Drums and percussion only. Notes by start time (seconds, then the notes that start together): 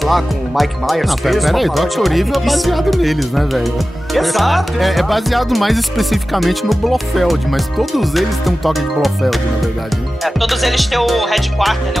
0.02 finger snap, closed hi-hat
0.31 kick, closed hi-hat
0.60 kick, closed hi-hat
0.89 closed hi-hat
1.04 kick
1.18 finger snap, closed hi-hat
1.33 closed hi-hat
1.47 kick, closed hi-hat
1.77 closed hi-hat
2.06 closed hi-hat
2.35 finger snap, closed hi-hat
2.64 closed hi-hat
2.93 kick, closed hi-hat
3.22 closed hi-hat
3.37 kick
3.51 finger snap, closed hi-hat
3.66 closed hi-hat
3.80 kick, closed hi-hat
4.10 closed hi-hat
4.39 closed hi-hat
4.68 finger snap, closed hi-hat
4.97 kick, closed hi-hat
5.26 kick, closed hi-hat
5.55 closed hi-hat
5.70 kick, closed hi-hat
5.84 finger snap, closed hi-hat
5.99 closed hi-hat
6.13 kick, closed hi-hat
6.43 closed hi-hat
6.72 kick, closed hi-hat
7.01 finger snap, closed hi-hat
7.30 closed hi-hat
7.59 kick, closed hi-hat
7.88 closed hi-hat
8.03 kick
8.17 clap, closed hi-hat
8.32 closed hi-hat
8.46 kick, closed hi-hat
8.76 closed hi-hat
9.05 closed hi-hat
9.34 clap, closed hi-hat
9.63 kick, closed hi-hat
9.92 kick, closed hi-hat
10.21 closed hi-hat
10.36 kick
10.50 clap, closed hi-hat
10.65 closed hi-hat
10.79 kick, closed hi-hat
11.09 closed hi-hat
11.38 closed hi-hat
11.66 clap, closed hi-hat
11.96 closed hi-hat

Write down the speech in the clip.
lá com o Mike Myers Não, fez pera uma aí, Dr. Evil é baseado neles, né, velho? Exato, É, é exato. baseado mais especificamente no Blofeld, mas todos eles têm um toque de Blofeld, na verdade, né? É, todos eles têm um headquarter, né?